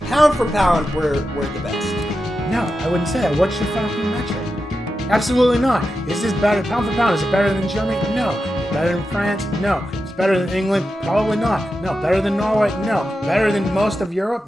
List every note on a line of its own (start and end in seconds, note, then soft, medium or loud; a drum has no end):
0.00 0.15 G#1 medium
0.00 0.42 G#2 medium
0.00 0.19 E3 medium
0.00 0.20 G#3 medium
0.00 0.42 G#3 medium
0.00 0.20 B3 medium
0.00 0.33 C#4 medium
0.00 0.20 D#4 loud
0.00 0.11 E4 medium
0.00 0.43 G#4 loud
0.00 closed hi-hat medium
0.05 0.66 D#4 medium
0.05 shekere medium
0.18 0.30 B3 soft
0.18 0.31 G#4 medium
0.18 muted clean electric guitar stroke medium
0.18 kick medium
0.31 0.44 A#2 medium
0.31 0.49 E3 medium
0.31 0.49 B3 medium
0.31 0.49 C#4 medium
0.31 0.74 C#4 medium
0.31 0.50 G#4 medium
0.31 kick medium
0.31 snare soft
0.31 closed hi-hat medium
0.31 claves medium
0.31 shekere soft
0.46 0.81 E3 medium
0.46 0.81 G#3 medium
0.46 0.81 B3 medium
0.46 0.81 D#4 loud
0.46 muted fingered electric bass stroke soft
0.46 snare soft
0.46 high conga loud
0.57 0.82 C#2 medium
0.57 1.14 E4 medium
0.57 closed hi-hat medium
0.57 high conga medium
0.57 claves medium
0.57 shekere medium
0.66 low conga loud
0.73 0.86 B3 soft
0.73 0.87 C#4 medium
0.73 1.27 C#4 medium
0.73 0.87 G#4 medium
0.73 snare medium
0.73 high conga loud
0.84 1.10 C#2 medium
0.84 1.04 E3 medium
0.84 1.04 B3 medium
0.84 1.05 C#4 medium
0.84 kick medium
0.84 closed hi-hat medium
0.84 low conga loud
0.88 1.05 G#4 medium
0.88 shekere soft
0.93 low conga medium
1.01 snare soft
1.11 1.49 C#2 medium
1.11 1.43 E3 medium
1.11 1.43 G#3 medium
1.11 1.43 B3 medium
1.11 1.55 E4 medium
1.11 kick loud
1.11 closed hi-hat medium
1.11 low conga medium
1.11 claves medium
1.15 1.43 D#4 medium
1.15 shekere medium
1.27 1.42 B3 medium
1.27 1.83 C#4 medium
1.27 1.43 C#4 medium
1.27 1.42 G#4 medium
1.42 1.59 E3 medium
1.42 1.60 B3 medium
1.42 1.60 C#4 medium
1.42 1.60 G#4 medium
1.42 kick medium
1.42 snare medium
1.42 closed hi-hat medium
1.42 high conga medium
1.42 shekere soft
1.56 1.68 C#2 medium
1.56 1.69 E4 medium
1.56 snare soft
1.56 closed hi-hat medium
1.56 high conga medium
1.68 2.05 E3 medium
1.68 2.05 G#3 medium
1.68 2.17 G#3 medium
1.68 2.05 B3 medium
1.68 2.05 D#4 medium
1.68 2.18 E4 medium
1.68 closed hi-hat medium
1.68 claves medium
1.68 shekere medium
1.73 2.13 G#2 medium
1.73 2.15 G#4 loud
1.83 1.95 F#2 medium
1.83 2.65 C#4 medium
1.83 1.97 C#4 medium
1.83 1.97 G#4 medium
1.83 snare soft
1.96 2.14 E3 medium
1.96 2.14 C#4 medium
1.96 2.14 G#4 medium
1.96 kick medium
1.96 open hi-hat medium
1.96 high conga medium
1.96 low conga medium
1.96 shekere soft
2.10 2.34 G#1 medium
2.10 2.52 F#2 medium
2.10 2.44 D#4 medium
2.10 snare medium
2.10 closed hi-hat medium
2.10 claves medium
2.14 2.53 F#3 medium
2.14 2.53 F#4 loud
2.24 closed hi-hat medium
2.24 high conga medium
2.24 shekere medium
2.38 2.66 E3 medium
2.38 2.67 G#3 medium
2.38 2.67 B3 medium
2.38 2.51 B3 soft
2.38 2.51 C#4 soft
2.38 2.67 D#4 medium
2.38 3.89 E4 medium
2.38 2.51 G#4 medium
2.38 kick medium
2.38 low conga medium
2.52 3.18 E2 medium
2.52 2.64 A#2 medium
2.52 2.69 E3 medium
2.52 3.18 E3 medium
2.52 2.69 B3 medium
2.52 2.69 C#4 medium
2.52 3.18 E4 medium
2.52 2.69 G#4 medium
2.52 kick medium
2.52 snare soft
2.52 closed hi-hat medium
2.52 claves medium
2.52 shekere soft
2.66 3.47 C#4 medium
2.66 muted fingered electric bass stroke soft
2.66 high conga loud
2.79 3.03 C#2 medium
2.79 closed hi-hat medium
2.79 claves medium
2.79 shekere medium
2.94 3.29 E3 medium
2.94 3.29 G#3 medium
2.94 3.06 B3 soft
2.94 3.29 B3 medium
2.94 3.07 C#4 medium
2.94 3.29 D#4 medium
2.94 3.07 G#4 medium
2.94 high conga medium
3.06 3.30 C#2 medium
3.06 3.24 E3 medium
3.06 3.24 B3 medium
3.06 3.24 C#4 medium
3.06 kick medium
3.06 closed hi-hat medium
3.06 low conga medium
3.06 shekere soft
3.20 4.82 G#2 medium
3.20 4.83 G#3 medium
3.20 4.82 G#4 loud
3.20 snare soft
3.20 closed hi-hat soft
3.20 high conga medium
3.33 3.69 C#2 medium
3.33 kick loud
3.33 closed hi-hat medium
3.33 claves medium
3.33 shekere medium
3.48 3.60 B3 soft
3.48 4.17 C#4 medium
3.48 3.61 C#4 medium
3.48 3.61 G#4 medium
3.48 snare soft
3.61 3.79 E3 medium
3.61 3.98 E3 medium
3.61 3.97 G#3 medium
3.61 3.79 B3 medium
3.61 3.98 B3 medium
3.61 3.79 C#4 medium
3.61 3.98 D#4 medium
3.61 3.79 G#4 medium
3.61 kick medium
3.61 snare medium
3.61 closed hi-hat medium
3.61 high conga medium
3.61 shekere soft
3.75 3.87 C#2 medium
3.75 snare soft
3.75 closed hi-hat medium
3.75 high conga medium
3.88 4.51 E4 medium
3.88 closed hi-hat medium
3.88 claves medium
3.88 shekere medium
4.02 4.14 F#2 medium
4.02 4.15 B3 medium
4.02 4.15 C#4 medium
4.02 4.15 G#4 medium
4.02 snare soft
4.16 4.33 E3 medium
4.16 4.33 B3 medium
4.16 4.33 C#4 medium
4.16 4.31 C#4 medium
4.16 4.34 G#4 medium
4.16 kick medium
4.16 open hi-hat medium
4.16 high conga medium
4.16 low conga medium
4.16 shekere soft
4.30 4.53 G#1 medium
4.30 4.60 E3 medium
4.30 4.60 G#3 medium
4.30 4.60 B3 medium
4.30 4.72 C#4 medium
4.30 4.60 D#4 loud
4.30 snare medium
4.30 claves medium
4.43 5.06 D#4 medium
4.43 closed hi-hat medium
4.43 high conga medium
4.43 shekere medium
4.58 4.71 B3 medium
4.58 4.71 C#4 medium
4.58 muted fingered electric bass stroke soft
4.58 muted clean electric guitar stroke medium
4.58 kick medium
4.70 4.83 A#2 medium
4.70 4.89 E3 medium
4.70 4.89 B3 medium
4.70 4.89 C#4 medium
4.70 5.14 C#4 medium
4.70 muted clean electric guitar stroke medium
4.70 kick medium
4.70 closed hi-hat medium
4.70 claves medium
4.70 shekere soft
4.87 5.21 E3 medium
4.87 5.21 G#3 medium
4.87 5.21 B3 medium
4.87 5.21 D#4 loud
4.87 muted fingered electric bass stroke soft
4.87 high conga loud
4.99 5.22 C#2 medium
4.99 5.54 E4 medium
4.99 closed hi-hat medium
4.99 claves medium
4.99 shekere medium
5.12 5.25 B3 soft
5.12 5.25 C#4 medium
5.12 5.68 C#4 medium
5.12 5.26 G#4 medium
5.12 snare medium
5.12 high conga medium
5.25 5.49 C#2 medium
5.25 5.43 E3 medium
5.25 5.43 B3 medium
5.25 5.43 C#4 medium
5.25 5.44 G#4 medium
5.25 kick medium
5.25 closed hi-hat medium
5.25 low conga medium
5.25 shekere soft
5.43 high conga medium
5.54 5.88 C#2 medium
5.54 5.83 E3 medium
5.54 5.82 G#3 medium
5.54 5.83 B3 medium
5.54 5.83 D#4 medium
5.54 5.96 E4 medium
5.54 kick medium
5.54 snare soft
5.54 closed hi-hat medium
5.54 claves medium
5.54 shekere medium
5.67 5.79 B3 soft
5.67 5.79 C#4 medium
5.67 6.23 C#4 medium
5.67 5.80 G#4 medium
5.80 5.98 E3 medium
5.80 5.98 B3 medium
5.80 5.98 C#4 medium
5.80 5.98 G#4 medium
5.80 kick medium
5.80 snare medium
5.80 closed hi-hat medium
5.80 high conga loud
5.80 shekere soft
5.96 6.07 C#2 loud
5.96 6.09 E4 medium
5.96 closed hi-hat medium
5.96 high conga medium
6.09 6.48 G#2 medium
6.09 6.45 E3 medium
6.09 6.49 G#3 medium
6.09 6.45 G#3 medium
6.09 6.45 B3 medium
6.09 6.45 C#4 medium
6.09 6.58 E4 medium
6.09 6.48 G#4 medium
6.09 closed hi-hat medium
6.09 claves medium
6.09 shekere medium
6.21 6.35 F#2 medium
6.21 6.35 B3 soft
6.21 6.35 C#4 soft
6.21 7.05 C#4 medium
6.21 6.35 G#4 medium
6.21 snare soft
6.35 6.53 E3 medium
6.35 6.53 B3 medium
6.35 6.53 C#4 medium
6.35 6.53 G#4 medium
6.35 kick medium
6.35 snare soft
6.35 open hi-hat medium
6.35 high conga medium
6.35 low conga medium
6.35 shekere soft
6.50 6.73 G#1 medium
6.50 6.59 F#2 medium
6.50 6.59 F#3 medium
6.50 6.84 D#4 medium
6.50 6.57 F#4 medium
6.50 snare medium
6.50 closed hi-hat medium
6.50 claves medium
6.64 7.58 G#2 medium
6.64 7.58 G#3 medium
6.64 7.57 G#4 loud
6.64 closed hi-hat medium
6.64 high conga medium
6.64 shekere medium
6.78 7.07 E3 medium
6.78 7.07 G#3 medium
6.78 6.89 B3 soft
6.78 7.07 B3 medium
6.78 6.89 C#4 medium
6.78 7.07 D#4 medium
6.78 8.29 E4 medium
6.78 6.89 G#4 medium
6.78 kick medium
6.78 low conga medium
6.90 7.03 A#2 medium
6.90 7.07 E3 medium
6.90 7.07 B3 medium
6.90 7.08 C#4 medium
6.90 7.08 G#4 medium
6.90 kick medium
6.90 snare soft
6.90 closed hi-hat medium
6.90 claves medium
6.90 shekere soft
7.06 7.88 C#4 medium
7.06 muted fingered electric bass stroke soft
7.06 snare soft
7.06 high conga loud
7.19 7.42 C#2 medium
7.19 closed hi-hat medium
7.19 claves medium
7.19 shekere medium
7.32 7.68 E3 medium
7.32 7.68 G#3 medium
7.32 7.45 B3 medium
7.32 7.68 B3 medium
7.32 7.46 C#4 medium
7.32 7.68 D#4 medium
7.32 7.45 G#4 medium
7.32 high conga medium
7.46 7.70 C#2 medium
7.46 7.63 E3 medium
7.46 7.63 B3 medium
7.46 7.63 C#4 medium
7.46 7.63 G#4 medium
7.46 kick medium
7.46 closed hi-hat medium
7.46 low conga medium
7.46 shekere soft
7.61 9.36 C#3 medium
7.61 9.35 C#5 loud
7.61 closed hi-hat medium
7.61 high conga medium
7.65 9.37 C#4 loud
7.75 8.09 C#2 loud
7.75 kick loud
7.75 closed hi-hat medium
7.75 claves medium
7.75 shekere medium
7.86 7.99 B3 soft
7.86 7.99 C#4 soft
7.86 8.56 C#4 medium
7.86 8.00 G#4 medium
7.86 snare soft
8.00 8.17 E3 medium
8.00 8.37 E3 medium
8.00 8.37 G#3 medium
8.00 8.17 B3 medium
8.00 8.37 B3 medium
8.00 8.18 C#4 medium
8.00 8.37 D#4 medium
8.00 8.18 G#4 medium
8.00 kick medium
8.00 snare medium
8.00 closed hi-hat medium
8.00 high conga medium
8.00 shekere soft
8.16 8.27 C#2 medium
8.16 snare soft
8.16 closed hi-hat soft
8.29 8.90 E4 medium
8.29 closed hi-hat medium
8.29 claves medium
8.29 shekere medium
8.41 8.55 F#2 medium
8.41 8.53 B3 medium
8.41 8.54 G#4 medium
8.41 snare soft
8.54 8.72 E3 medium
8.54 8.72 B3 medium
8.54 8.72 C#4 medium
8.54 8.70 C#4 medium
8.54 8.73 G#4 medium
8.54 kick medium
8.54 open hi-hat medium
8.54 high conga medium
8.54 low conga medium
8.54 shekere soft
8.70 8.93 G#1 medium
8.70 8.98 E3 medium
8.70 8.99 G#3 medium
8.70 8.99 B3 medium
8.70 9.09 C#4 medium
8.70 8.99 D#4 loud
8.70 snare medium
8.70 claves medium
8.84 9.44 D#4 medium
8.84 closed hi-hat medium
8.84 high conga medium
8.84 shekere medium
8.96 9.09 B3 medium
8.96 9.10 C#4 medium
8.96 9.10 G#4 medium
8.96 muted fingered electric bass stroke soft
8.96 kick medium
9.10 9.23 A#2 medium
9.10 9.28 E3 medium
9.10 9.28 B3 medium
9.10 9.53 C#4 medium
9.10 9.28 C#4 medium
9.10 9.28 G#4 medium
9.10 kick medium
9.10 closed hi-hat medium
9.10 claves medium
9.10 shekere soft
9.25 9.60 E3 medium
9.25 9.60 G#3 medium
9.25 9.61 B3 medium
9.25 9.60 D#4 loud
9.25 muted fingered electric bass stroke soft
9.25 snare soft
9.25 high conga loud
9.38 9.61 C#2 medium
9.38 9.92 E4 medium
9.38 closed hi-hat medium
9.38 claves medium
9.38 shekere medium
9.52 9.64 B3 medium
9.52 10.61 C#4 medium
9.52 9.65 C#4 medium
9.52 9.65 G#4 medium
9.52 snare medium
9.52 high conga medium
9.65 9.89 C#2 medium
9.65 9.82 E3 medium
9.65 9.82 B3 medium
9.65 9.83 C#4 medium
9.65 9.83 G#4 medium
9.65 kick medium
9.65 closed hi-hat medium
9.65 low conga medium
9.65 shekere soft
9.80 high conga medium
9.93 10.05 C#2 medium
9.93 10.08 E3 medium
9.93 10.08 F#3 medium
9.93 10.08 B3 medium
9.93 10.09 D#4 medium
9.93 10.34 E4 medium
9.93 kick medium
9.93 closed hi-hat medium
9.93 high conga soft
9.93 low conga medium
9.93 shekere medium
10.07 closed hi-hat soft
10.07 shekere soft
10.20 10.63 E3 medium
10.20 10.63 F#3 medium
10.20 10.63 B3 medium
10.20 10.64 D#4 medium
10.20 muted fingered electric bass stroke soft
10.20 snare medium
10.20 closed hi-hat medium
10.20 shekere medium
10.34 10.46 C#3 medium
10.34 10.47 E4 medium
10.34 snare soft
10.34 closed hi-hat soft
10.34 high conga medium
10.34 shekere soft
10.47 10.94 E4 medium
10.47 kick medium
10.47 snare soft
10.47 closed hi-hat medium
10.47 high conga soft
10.47 shekere medium
10.61 11.42 C#4 medium
10.61 muted fingered electric bass stroke soft
10.61 closed hi-hat soft
10.61 high conga medium
10.61 shekere soft
10.75 10.87 C#3 medium
10.75 11.82 E4 medium
10.75 open hi-hat medium
10.75 shekere medium
10.88 11.22 D#4 medium
10.88 closed hi-hat soft
10.88 shekere soft
11.03 11.37 C#3 medium
11.03 11.59 E3 medium
11.03 11.59 F#3 medium
11.03 11.59 B3 medium
11.03 11.60 D#5 medium
11.03 closed hi-hat medium
11.03 high conga soft
11.03 shekere medium
11.16 12.67 E4 medium
11.16 kick medium
11.16 snare soft
11.16 closed hi-hat soft
11.16 shekere soft
11.30 closed hi-hat medium
11.30 high conga medium
11.30 shekere medium
11.43 11.67 C#2 medium
11.43 12.25 C#4 medium
11.43 kick medium
11.43 snare medium
11.43 closed hi-hat soft
11.43 low conga medium
11.43 shekere soft
11.58 closed hi-hat medium
11.58 high conga medium
11.58 shekere medium
11.72 kick medium
11.72 closed hi-hat soft
11.72 high conga medium
11.72 low conga medium
11.72 shekere soft
11.84 12.08 C#2 medium
11.84 12.17 F#4 medium
11.84 closed hi-hat medium
11.84 high conga medium
11.84 shekere medium
12.00 shekere soft
12.12 12.25 C#2 medium
12.12 12.30 E4 medium
12.12 kick medium
12.12 closed hi-hat medium
12.12 high conga soft
12.12 low conga medium
12.12 shekere medium
12.26 12.94 C#4 medium
12.26 12.43 C#4 medium
12.26 closed hi-hat soft
12.26 shekere soft
12.40 12.71 B3 medium
12.40 muted fingered electric bass stroke soft
12.40 kick medium
12.40 snare medium
12.40 closed hi-hat soft
12.40 shekere medium
12.54 12.65 C#3 medium
12.54 12.62 B3 medium
12.54 12.62 D#4 medium
12.54 snare soft
12.54 high conga medium
12.54 shekere soft
12.67 13.11 E3 medium
12.67 13.11 F#3 medium
12.67 13.11 B3 medium
12.67 14.06 C#4 medium
12.67 13.11 D#4 medium
12.67 13.29 E4 medium
12.67 kick medium
12.67 closed hi-hat medium
12.67 high conga soft
12.67 shekere medium
12.81 muted fingered electric bass stroke soft
12.81 snare medium
12.81 closed hi-hat soft
12.81 high conga medium
12.81 shekere soft
12.94 13.07 C#3 medium
12.94 13.09 C#4 medium
12.94 open hi-hat medium
12.94 shekere medium
13.09 13.49 C#4 medium
13.09 closed hi-hat soft
13.09 shekere soft
13.22 13.57 C#3 loud
13.22 13.82 D#4 medium
13.22 closed hi-hat medium
13.22 high conga soft
13.22 shekere medium
13.37 kick medium
13.37 closed hi-hat soft
13.37 shekere soft
13.49 13.65 E3 medium
13.49 13.65 F#3 medium
13.49 13.65 B3 medium
13.49 13.91 C#4 medium
13.49 13.65 D#4 loud
13.49 closed hi-hat soft
13.49 high conga medium
13.49 shekere medium
13.64 13.87 C#2 medium
13.64 kick medium
13.64 snare medium
13.64 closed hi-hat soft
13.64 low conga medium
13.64 shekere soft
13.76 14.06 E3 medium
13.76 14.06 F#3 medium
13.76 14.06 B3 medium
13.76 14.06 D#4 loud
13.76 14.06 E4 medium
13.76 snare soft
13.76 closed hi-hat medium
13.76 high conga medium
13.76 shekere medium
13.92 14.06 C#4 medium
13.92 muted fingered electric bass stroke soft
13.92 kick medium
13.92 shekere soft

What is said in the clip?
Pound for pound, we're we're the best. No, I wouldn't say that. What's your fucking metric? Absolutely not. Is this better pound for pound? Is it better than Germany? No. Is it better than France? No. Is it better than England? Probably not. No. Better than Norway? No. Better than most of Europe?